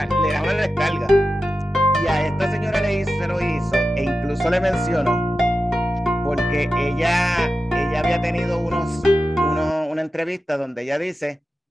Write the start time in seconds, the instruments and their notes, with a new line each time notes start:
Already playing: ukulele F4 A#4 D5
0.09 fingered electric bass G1, ukulele C5
0.30 ukulele D5
0.44 ukulele A#4
0.77 ukulele F4
1.09 fingered electric bass G1, ukulele G4
1.42 ukulele F4
1.75 ukulele C5
1.95 ukulele D5
2.08 fingered electric bass G1, ukulele A#4
2.42 ukulele F4
2.74 fingered electric bass G1, ukulele D5
3.07 ukulele A#4
3.40 fingered electric bass A1, ukulele F4
3.73 fingered electric bass A#1, ukulele D5
4.06 ukulele F4
4.40 ukulele F5
4.73 fingered electric bass A#1, ukulele A#4
5.06 ukulele F4
5.39 fingered electric bass A#1, ukulele F5
5.72 ukulele A#4
6.06 ukulele F4
6.38 fingered electric bass A#1, ukulele D5
6.71 ukulele F4
7.05 ukulele F5
7.37 fingered electric bass A#1, ukulele A#4
7.71 ukulele F4
8.03 fingered electric bass A#1, ukulele F5
8.38 ukulele A#4
8.70 fingered electric bass D2, ukulele F4
9.03 fingered electric bass D#2, ukulele G4
9.37 ukulele F4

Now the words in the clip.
O sea, le da una descarga. Y a esta señora le hizo, se lo hizo e incluso le mencionó porque ella, ella había tenido unos, uno- una entrevista donde ella dice